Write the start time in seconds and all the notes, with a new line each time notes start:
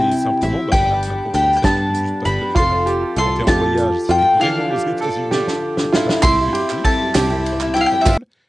Already playing: C3 G3 C4 E4 G4 G5
0.11 closed hi-hat
0.41 A1 C4 E4 G4 E5, closed hi-hat
0.72 G1 G2 D3 G3 B3 D4 G4 G5, kick, closed hi-hat
1.02 closed hi-hat
1.34 D2 G3 B3 D4 G4 G5, closed hi-hat
1.57 G5
1.63 G2 D3 G3 B3 D4 G4 A5, kick, snare, closed hi-hat
1.94 closed hi-hat
2.25 G1 G3 B3 D4 G4 B5, closed hi-hat
2.55 F1 F3 C4 F4 A4 C6, kick, closed hi-hat
2.86 G4, closed hi-hat
3.16 C2 F3 C4 F4 A4 C6, closed hi-hat
3.47 F2 F3 C4 F4 G4 A4 A5, kick, snare, closed hi-hat
3.77 closed hi-hat
4.09 F2 C4 F4 A4 G5, closed hi-hat
4.40 D3 E3 F3 D4 A4 F5
4.70 G4
5.01 F3 D4 A4
5.31 D3 F3 D4 G4 A4, snare
5.48 snare
5.77 snare
5.93 D4 E4 F4 A4, snare
6.09 snare
6.22 C2 C3 G3 C4 E4 C6, kick, clap, ride, tambourine
6.26 E4 G4
6.41 C4 E4 G4
6.53 G4, ride
6.70 C4 E4 G4, clap
6.84 G3 C4 E4 G4 A4 A5, kick, ride
7.14 C2 C3 G3 C4 E4 G4, snare, clap, ride, tambourine
7.30 C4 E4 G4, tambourine
7.45 ride, tambourine
7.60 C4 E4 G4, clap
7.74 G3 C4 E4 G5, ride
7.78 G4 F5
7.86 G5
7.91 tambourine
8.01 G2 E5
8.06 G1 D3 G3 B3 D4 F4 G4, kick, clap, ride, tambourine